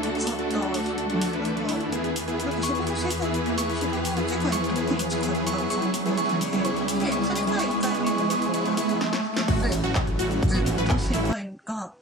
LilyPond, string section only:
\new Staff \with { instrumentName = "String section" } { \time 4/4 \key a \major \tempo 4 = 127 <d, d fis' a'>1 | <e, e gis' b'>1~ | <e, e gis' b'>1 | <cis, cis e'>1~ |
<cis, cis e'>2. r4 | <a cis' fis'>1 | }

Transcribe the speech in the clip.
よかった、すごい。うんうんなんか、なんかそこの生活、あの、そこの世界にどっぷり使った感じがして、うんうんで、それが1回目の旅行だったんですけど、はい。その代わりの先輩が。